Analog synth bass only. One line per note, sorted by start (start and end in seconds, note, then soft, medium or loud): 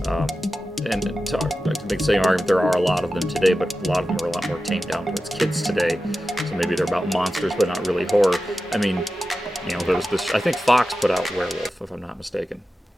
0.04 0.14 G#1 loud
0.19 0.26 F#1 medium
0.92 1.42 D#1 medium
1.41 1.48 G#1 medium
1.90 1.96 F#1 medium
2.00 2.09 G#1 medium
2.14 2.21 F#1 medium
2.87 3.37 D#1 medium
3.36 3.43 G#1 medium
3.85 3.92 F#1 medium
3.95 4.04 G#1 loud
4.09 4.16 F#1 medium
4.82 5.33 D#1 medium
5.31 5.38 G#1 medium
5.80 5.87 F#1 medium
5.90 6.00 G#1 loud
6.04 6.11 F#1 medium
6.78 7.28 D#1 medium
7.26 7.33 G#1 medium
7.75 7.82 F#1 medium
7.85 7.95 G#1 loud
7.99 8.06 F#1 medium
8.73 9.23 D#1 medium
9.21 9.28 G#1 loud
9.70 9.77 F#1 medium
9.80 9.90 G#1 loud
9.94 10.01 F#1 medium
10.68 11.18 D#1 medium
11.16 11.69 G#1 loud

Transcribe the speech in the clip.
Um, and to, I can make the same argument there are a lot of them today, but a lot of them are a lot more tamed down towards kids today. So maybe they're about monsters, but not really horror. I mean, you know, there was this. I think Fox put out Werewolf, if I'm not mistaken,